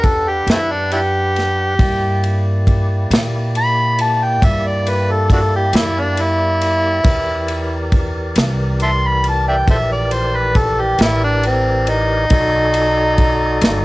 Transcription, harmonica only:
0, 0, Header, 1, 2, 480
1, 0, Start_track
1, 0, Tempo, 875912
1, 980, Time_signature, 12, 3, 24, 8
1, 7588, End_track
2, 0, Start_track
2, 0, Title_t, "Harmonica"
2, 0, Program_c, 0, 22
2, 30, Note_on_c, 0, 69, 86
2, 157, Note_on_c, 0, 67, 85
2, 165, Note_off_c, 0, 69, 0
2, 260, Note_off_c, 0, 67, 0
2, 281, Note_on_c, 0, 57, 68
2, 281, Note_on_c, 0, 60, 68
2, 281, Note_on_c, 0, 64, 97
2, 318, Note_off_c, 0, 57, 0
2, 328, Note_off_c, 0, 60, 0
2, 391, Note_on_c, 0, 62, 89
2, 400, Note_off_c, 0, 64, 0
2, 498, Note_off_c, 0, 62, 0
2, 507, Note_on_c, 0, 62, 78
2, 507, Note_on_c, 0, 64, 78
2, 507, Note_on_c, 0, 67, 111
2, 545, Note_off_c, 0, 64, 0
2, 546, Note_off_c, 0, 62, 0
2, 1443, Note_off_c, 0, 67, 0
2, 1959, Note_on_c, 0, 83, 101
2, 2183, Note_off_c, 0, 83, 0
2, 2198, Note_on_c, 0, 81, 93
2, 2322, Note_on_c, 0, 79, 92
2, 2330, Note_off_c, 0, 81, 0
2, 2437, Note_on_c, 0, 76, 87
2, 2445, Note_off_c, 0, 79, 0
2, 2559, Note_on_c, 0, 74, 79
2, 2567, Note_off_c, 0, 76, 0
2, 2677, Note_on_c, 0, 71, 84
2, 2685, Note_off_c, 0, 74, 0
2, 2805, Note_on_c, 0, 69, 84
2, 2813, Note_off_c, 0, 71, 0
2, 2906, Note_off_c, 0, 69, 0
2, 2917, Note_on_c, 0, 62, 63
2, 2917, Note_on_c, 0, 66, 63
2, 2917, Note_on_c, 0, 69, 90
2, 2955, Note_off_c, 0, 62, 0
2, 2962, Note_off_c, 0, 66, 0
2, 3022, Note_off_c, 0, 69, 0
2, 3047, Note_on_c, 0, 67, 91
2, 3163, Note_on_c, 0, 64, 90
2, 3171, Note_off_c, 0, 67, 0
2, 3285, Note_on_c, 0, 62, 96
2, 3294, Note_off_c, 0, 64, 0
2, 3408, Note_on_c, 0, 64, 108
2, 3416, Note_off_c, 0, 62, 0
2, 4334, Note_off_c, 0, 64, 0
2, 4838, Note_on_c, 0, 76, 65
2, 4838, Note_on_c, 0, 81, 65
2, 4838, Note_on_c, 0, 84, 92
2, 4875, Note_off_c, 0, 81, 0
2, 4881, Note_off_c, 0, 76, 0
2, 4973, Note_on_c, 0, 83, 94
2, 4981, Note_off_c, 0, 84, 0
2, 5070, Note_off_c, 0, 83, 0
2, 5091, Note_on_c, 0, 81, 85
2, 5190, Note_off_c, 0, 81, 0
2, 5197, Note_on_c, 0, 74, 67
2, 5197, Note_on_c, 0, 76, 67
2, 5197, Note_on_c, 0, 79, 96
2, 5232, Note_off_c, 0, 76, 0
2, 5235, Note_off_c, 0, 74, 0
2, 5302, Note_off_c, 0, 79, 0
2, 5317, Note_on_c, 0, 69, 59
2, 5317, Note_on_c, 0, 72, 59
2, 5317, Note_on_c, 0, 76, 84
2, 5353, Note_off_c, 0, 72, 0
2, 5357, Note_off_c, 0, 69, 0
2, 5422, Note_off_c, 0, 76, 0
2, 5438, Note_on_c, 0, 74, 92
2, 5552, Note_on_c, 0, 72, 89
2, 5561, Note_off_c, 0, 74, 0
2, 5678, Note_on_c, 0, 71, 92
2, 5687, Note_off_c, 0, 72, 0
2, 5797, Note_on_c, 0, 69, 90
2, 5805, Note_off_c, 0, 71, 0
2, 5924, Note_on_c, 0, 67, 89
2, 5932, Note_off_c, 0, 69, 0
2, 6026, Note_off_c, 0, 67, 0
2, 6040, Note_on_c, 0, 64, 91
2, 6144, Note_off_c, 0, 64, 0
2, 6159, Note_on_c, 0, 62, 96
2, 6263, Note_off_c, 0, 62, 0
2, 6285, Note_on_c, 0, 60, 96
2, 6517, Note_on_c, 0, 63, 108
2, 6525, Note_off_c, 0, 60, 0
2, 7588, Note_off_c, 0, 63, 0
2, 7588, End_track
0, 0, End_of_file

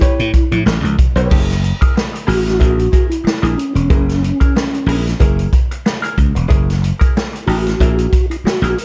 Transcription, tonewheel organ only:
0, 0, Header, 1, 2, 480
1, 0, Start_track
1, 0, Tempo, 648649
1, 969, Time_signature, 4, 2, 24, 8
1, 6548, End_track
2, 0, Start_track
2, 0, Title_t, "Tonewheel organ"
2, 0, Program_c, 0, 16
2, 0, Note_on_c, 0, 64, 88
2, 470, Note_off_c, 0, 64, 0
2, 1685, Note_on_c, 0, 66, 124
2, 2272, Note_off_c, 0, 66, 0
2, 2290, Note_on_c, 0, 64, 105
2, 2640, Note_on_c, 0, 61, 83
2, 2654, Note_off_c, 0, 64, 0
2, 2762, Note_off_c, 0, 61, 0
2, 2771, Note_on_c, 0, 61, 101
2, 3709, Note_off_c, 0, 61, 0
2, 5524, Note_on_c, 0, 66, 80
2, 6112, Note_off_c, 0, 66, 0
2, 6141, Note_on_c, 0, 64, 89
2, 6189, Note_off_c, 0, 64, 0
2, 6255, Note_on_c, 0, 66, 94
2, 6498, Note_on_c, 0, 70, 99
2, 6499, Note_off_c, 0, 66, 0
2, 6548, Note_off_c, 0, 70, 0
2, 6548, End_track
0, 0, End_of_file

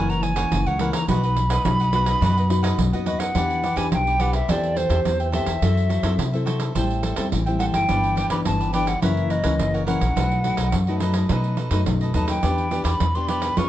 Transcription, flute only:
0, 0, Header, 1, 2, 480
1, 0, Start_track
1, 0, Key_signature, 1, "minor"
1, 0, Tempo, 567644
1, 915, Time_signature, 4, 2, 24, 8
1, 11571, End_track
2, 0, Start_track
2, 0, Title_t, "Flute"
2, 0, Program_c, 0, 73
2, 0, Note_on_c, 0, 80, 93
2, 81, Note_on_c, 0, 82, 91
2, 93, Note_off_c, 0, 80, 0
2, 191, Note_on_c, 0, 80, 93
2, 204, Note_off_c, 0, 82, 0
2, 566, Note_on_c, 0, 78, 82
2, 579, Note_off_c, 0, 80, 0
2, 789, Note_off_c, 0, 78, 0
2, 794, Note_on_c, 0, 82, 85
2, 906, Note_off_c, 0, 82, 0
2, 925, Note_on_c, 0, 83, 104
2, 2362, Note_off_c, 0, 83, 0
2, 2591, Note_on_c, 0, 75, 84
2, 2701, Note_on_c, 0, 78, 97
2, 2713, Note_off_c, 0, 75, 0
2, 3190, Note_on_c, 0, 80, 92
2, 3203, Note_off_c, 0, 78, 0
2, 3312, Note_off_c, 0, 80, 0
2, 3327, Note_on_c, 0, 79, 98
2, 3560, Note_on_c, 0, 78, 88
2, 3573, Note_off_c, 0, 79, 0
2, 3669, Note_off_c, 0, 78, 0
2, 3674, Note_on_c, 0, 76, 86
2, 3805, Note_on_c, 0, 74, 92
2, 3818, Note_off_c, 0, 76, 0
2, 4034, Note_on_c, 0, 72, 88
2, 4047, Note_off_c, 0, 74, 0
2, 4509, Note_off_c, 0, 72, 0
2, 4514, Note_on_c, 0, 76, 79
2, 5440, Note_off_c, 0, 76, 0
2, 6420, Note_on_c, 0, 78, 85
2, 6471, Note_off_c, 0, 78, 0
2, 6540, Note_on_c, 0, 79, 91
2, 6993, Note_off_c, 0, 79, 0
2, 7024, Note_on_c, 0, 83, 89
2, 7074, Note_off_c, 0, 83, 0
2, 7152, Note_on_c, 0, 81, 92
2, 7376, Note_off_c, 0, 81, 0
2, 7393, Note_on_c, 0, 79, 81
2, 7511, Note_on_c, 0, 78, 84
2, 7524, Note_off_c, 0, 79, 0
2, 7632, Note_off_c, 0, 78, 0
2, 7638, Note_on_c, 0, 76, 91
2, 7870, Note_on_c, 0, 75, 88
2, 7882, Note_off_c, 0, 76, 0
2, 8339, Note_off_c, 0, 75, 0
2, 8344, Note_on_c, 0, 78, 88
2, 9275, Note_off_c, 0, 78, 0
2, 10276, Note_on_c, 0, 81, 81
2, 10387, Note_off_c, 0, 81, 0
2, 10396, Note_on_c, 0, 79, 80
2, 10842, Note_off_c, 0, 79, 0
2, 10876, Note_on_c, 0, 83, 90
2, 11119, Note_on_c, 0, 84, 93
2, 11132, Note_off_c, 0, 83, 0
2, 11226, Note_on_c, 0, 83, 91
2, 11238, Note_off_c, 0, 84, 0
2, 11483, Note_on_c, 0, 85, 113
2, 11496, Note_off_c, 0, 83, 0
2, 11571, Note_off_c, 0, 85, 0
2, 11571, End_track
0, 0, End_of_file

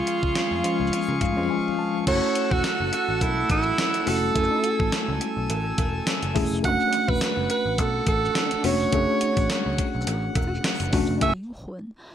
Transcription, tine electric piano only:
0, 0, Header, 1, 2, 480
1, 0, Start_track
1, 0, Key_signature, 3, "minor"
1, 0, Tempo, 571429
1, 1740, Time_signature, 4, 2, 24, 8
1, 9523, End_track
2, 0, Start_track
2, 0, Title_t, "Tine electric piano"
2, 0, Program_c, 0, 4
2, 0, Control_c, 0, 64, 127
2, 0, Note_on_c, 0, 53, 69
2, 0, Note_on_c, 0, 56, 69
2, 0, Note_on_c, 0, 61, 62
2, 0, Note_on_c, 0, 65, 79
2, 466, Note_off_c, 0, 53, 0
2, 469, Note_off_c, 0, 56, 0
2, 471, Note_off_c, 0, 61, 0
2, 473, Note_off_c, 0, 65, 0
2, 535, Note_on_c, 0, 53, 82
2, 539, Note_on_c, 0, 56, 75
2, 543, Note_on_c, 0, 61, 72
2, 547, Note_on_c, 0, 65, 91
2, 1021, Note_on_c, 0, 77, 61
2, 1095, Note_off_c, 0, 53, 0
2, 1097, Note_off_c, 0, 56, 0
2, 1099, Note_off_c, 0, 61, 0
2, 1101, Note_off_c, 0, 65, 0
2, 1147, Note_on_c, 0, 53, 78
2, 1151, Note_on_c, 0, 56, 77
2, 1155, Note_on_c, 0, 61, 69
2, 1157, Note_on_c, 0, 65, 83
2, 1244, Note_off_c, 0, 77, 0
2, 1261, Note_on_c, 0, 80, 65
2, 1484, Note_off_c, 0, 80, 0
2, 1500, Note_on_c, 0, 81, 68
2, 1693, Note_off_c, 0, 53, 0
2, 1695, Note_off_c, 0, 56, 0
2, 1697, Note_off_c, 0, 61, 0
2, 1698, Note_off_c, 0, 65, 0
2, 1723, Note_off_c, 0, 81, 0
2, 1736, Note_on_c, 0, 57, 72
2, 1740, Note_on_c, 0, 61, 67
2, 1743, Note_on_c, 0, 64, 67
2, 1746, Note_on_c, 0, 66, 81
2, 1750, Control_c, 0, 64, 0
2, 1878, Control_c, 0, 64, 127
2, 2627, Note_off_c, 0, 57, 0
2, 2629, Note_off_c, 0, 61, 0
2, 2630, Note_off_c, 0, 64, 0
2, 2632, Note_off_c, 0, 66, 0
2, 3413, Note_on_c, 0, 57, 75
2, 3416, Note_on_c, 0, 61, 66
2, 3421, Note_on_c, 0, 64, 68
2, 3422, Note_on_c, 0, 66, 81
2, 3639, Note_off_c, 0, 57, 0
2, 3640, Note_off_c, 0, 61, 0
2, 3643, Note_off_c, 0, 64, 0
2, 3643, Note_off_c, 0, 66, 0
2, 3653, Note_on_c, 0, 57, 77
2, 3656, Note_on_c, 0, 61, 68
2, 3658, Note_on_c, 0, 64, 70
2, 3662, Note_on_c, 0, 69, 84
2, 4545, Note_off_c, 0, 57, 0
2, 4547, Note_off_c, 0, 61, 0
2, 4548, Note_off_c, 0, 64, 0
2, 4550, Note_off_c, 0, 69, 0
2, 5331, Note_on_c, 0, 57, 91
2, 5334, Note_on_c, 0, 61, 83
2, 5338, Note_on_c, 0, 64, 83
2, 5342, Note_on_c, 0, 68, 98
2, 5558, Note_off_c, 0, 57, 0
2, 5559, Note_off_c, 0, 61, 0
2, 5561, Note_off_c, 0, 64, 0
2, 5563, Note_off_c, 0, 68, 0
2, 5574, Note_on_c, 0, 57, 74
2, 5578, Note_on_c, 0, 61, 69
2, 5581, Note_on_c, 0, 62, 70
2, 5585, Note_on_c, 0, 66, 85
2, 5592, Control_c, 0, 64, 0
2, 5751, Control_c, 0, 64, 127
2, 6466, Note_off_c, 0, 57, 0
2, 6468, Note_off_c, 0, 61, 0
2, 6470, Note_off_c, 0, 62, 0
2, 6471, Note_off_c, 0, 66, 0
2, 7254, Note_on_c, 0, 57, 76
2, 7258, Note_on_c, 0, 61, 74
2, 7262, Note_on_c, 0, 62, 73
2, 7263, Note_on_c, 0, 66, 87
2, 7479, Note_off_c, 0, 57, 0
2, 7481, Note_off_c, 0, 61, 0
2, 7483, Note_off_c, 0, 62, 0
2, 7484, Note_off_c, 0, 66, 0
2, 7496, Note_on_c, 0, 57, 78
2, 7499, Note_on_c, 0, 61, 68
2, 7503, Note_on_c, 0, 62, 74
2, 7506, Note_on_c, 0, 68, 82
2, 8387, Note_off_c, 0, 57, 0
2, 8388, Note_off_c, 0, 61, 0
2, 8390, Note_off_c, 0, 62, 0
2, 8392, Note_off_c, 0, 68, 0
2, 9174, Note_on_c, 0, 57, 86
2, 9179, Note_on_c, 0, 61, 80
2, 9182, Note_on_c, 0, 62, 78
2, 9186, Note_on_c, 0, 66, 96
2, 9399, Note_off_c, 0, 57, 0
2, 9402, Note_off_c, 0, 61, 0
2, 9403, Note_off_c, 0, 62, 0
2, 9405, Note_off_c, 0, 66, 0
2, 9418, Note_on_c, 0, 57, 76
2, 9419, Note_on_c, 0, 61, 72
2, 9423, Note_on_c, 0, 64, 66
2, 9427, Note_on_c, 0, 67, 66
2, 9429, Control_c, 0, 64, 0
2, 9483, Note_on_c, 0, 80, 84
2, 9484, Note_off_c, 0, 67, 0
2, 9523, Note_off_c, 0, 57, 0
2, 9523, Note_off_c, 0, 61, 0
2, 9523, Note_off_c, 0, 64, 0
2, 9523, Note_off_c, 0, 80, 0
2, 9523, End_track
0, 0, End_of_file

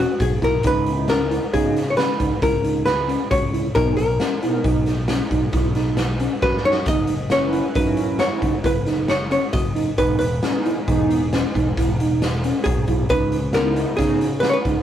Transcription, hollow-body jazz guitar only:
0, 0, Header, 1, 2, 480
1, 0, Start_track
1, 0, Tempo, 445104
1, 693, Time_signature, 7, 2, 24, 8
1, 15982, End_track
2, 0, Start_track
2, 0, Title_t, "Hollow-body jazz guitar"
2, 0, Program_c, 0, 26
2, 0, Note_on_c, 0, 66, 71
2, 201, Note_off_c, 0, 66, 0
2, 236, Note_on_c, 0, 68, 78
2, 472, Note_off_c, 0, 68, 0
2, 477, Note_on_c, 0, 70, 87
2, 712, Note_off_c, 0, 70, 0
2, 721, Note_on_c, 0, 71, 99
2, 1177, Note_off_c, 0, 71, 0
2, 1181, Note_on_c, 0, 70, 89
2, 1624, Note_off_c, 0, 70, 0
2, 1655, Note_on_c, 0, 68, 81
2, 2031, Note_off_c, 0, 68, 0
2, 2053, Note_on_c, 0, 73, 57
2, 2120, Note_off_c, 0, 73, 0
2, 2124, Note_on_c, 0, 71, 84
2, 2615, Note_off_c, 0, 71, 0
2, 2619, Note_on_c, 0, 70, 83
2, 3074, Note_off_c, 0, 70, 0
2, 3079, Note_on_c, 0, 71, 73
2, 3564, Note_off_c, 0, 71, 0
2, 3568, Note_on_c, 0, 73, 80
2, 4016, Note_off_c, 0, 73, 0
2, 4043, Note_on_c, 0, 70, 85
2, 4265, Note_off_c, 0, 70, 0
2, 4278, Note_on_c, 0, 70, 71
2, 4796, Note_off_c, 0, 70, 0
2, 4796, Note_on_c, 0, 68, 71
2, 4961, Note_off_c, 0, 68, 0
2, 6929, Note_on_c, 0, 71, 76
2, 7152, Note_off_c, 0, 71, 0
2, 7175, Note_on_c, 0, 73, 85
2, 7416, Note_off_c, 0, 73, 0
2, 7420, Note_on_c, 0, 75, 104
2, 7861, Note_off_c, 0, 75, 0
2, 7890, Note_on_c, 0, 73, 88
2, 8336, Note_off_c, 0, 73, 0
2, 8368, Note_on_c, 0, 71, 76
2, 8839, Note_on_c, 0, 73, 75
2, 8863, Note_off_c, 0, 71, 0
2, 9336, Note_on_c, 0, 71, 79
2, 9338, Note_off_c, 0, 73, 0
2, 9808, Note_on_c, 0, 73, 75
2, 9827, Note_off_c, 0, 71, 0
2, 10036, Note_off_c, 0, 73, 0
2, 10049, Note_on_c, 0, 73, 73
2, 10273, Note_off_c, 0, 73, 0
2, 10277, Note_on_c, 0, 75, 87
2, 10728, Note_off_c, 0, 75, 0
2, 10764, Note_on_c, 0, 71, 87
2, 10973, Note_off_c, 0, 71, 0
2, 10986, Note_on_c, 0, 71, 72
2, 11674, Note_off_c, 0, 71, 0
2, 13629, Note_on_c, 0, 68, 81
2, 14122, Note_off_c, 0, 68, 0
2, 14126, Note_on_c, 0, 71, 109
2, 14601, Note_off_c, 0, 71, 0
2, 14605, Note_on_c, 0, 70, 93
2, 15054, Note_off_c, 0, 70, 0
2, 15061, Note_on_c, 0, 68, 76
2, 15526, Note_off_c, 0, 68, 0
2, 15530, Note_on_c, 0, 71, 81
2, 15628, Note_off_c, 0, 71, 0
2, 15631, Note_on_c, 0, 73, 76
2, 15674, Note_on_c, 0, 71, 87
2, 15713, Note_off_c, 0, 73, 0
2, 15982, Note_off_c, 0, 71, 0
2, 15982, End_track
0, 0, End_of_file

